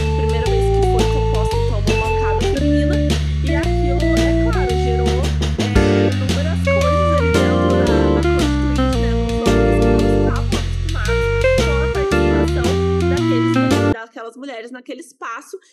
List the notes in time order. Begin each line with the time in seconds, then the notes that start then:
Already playing: D2 A4
0.29 ride
0.45 A1 G4, ride
0.82 F#4, ride
0.99 A4, snare, hi-hat pedal, ride
1.34 ride
1.51 G1 A#4, ride
1.87 A4, snare, ride
2.04 F1, hi-hat pedal
2.41 G4, snare, ride
2.55 D2 C#4, ride
2.61 D4
2.93 ride
3.10 snare, hi-hat pedal, ride
3.47 E4, ride
3.63 A#1 F4, ride
4.00 E4, ride
4.17 snare, hi-hat pedal, ride
4.53 F#4, ride
4.69 D2, ride
5.06 snare, ride
5.23 snare, hi-hat pedal
5.41 snare
5.58 G#2, snare
5.75 G2 G3 A#3 D4 F4 A4, kick, crash
6.12 ride
6.28 F2, snare, hi-hat pedal, ride
6.65 C#5, ride
6.80 E2 D5, ride
7.18 A#4, ride
7.33 F2 G3 A#3 D4 F4 C5, snare, hi-hat pedal, ride
7.38 G4
7.70 D4, ride
7.86 D2 G3 A#3 D4 E4 F4 A4, ride
8.23 F4, ride
8.39 C2 D4, snare, hi-hat pedal, ride
8.75 C4, ride
8.93 A#1 A#3, ride
9.29 A#1, ride
9.46 A1 G3 A#3 D4 F4 A4, snare, hi-hat pedal, ride
9.82 ride
9.98 G1, ride
10.36 ride
10.51 F1, snare, hi-hat pedal, ride
10.88 ride
11.05 A#1 A#4, ride
11.22 G1
11.40 F1 C5, ride
11.58 C2 A#4, snare, hi-hat pedal, ride
11.95 C2 G4, ride
12.11 D2 G3 A#3 D4 F4 A4, ride
12.32 E4
12.48 F4, ride
12.64 F2 G4, snare, hi-hat pedal, ride
13.00 F4, ride
13.17 A#2, ride
13.21 E4
13.54 C4, ride
13.70 G2 G3 A#3 D4 F4 A4, snare, hi-hat pedal, ride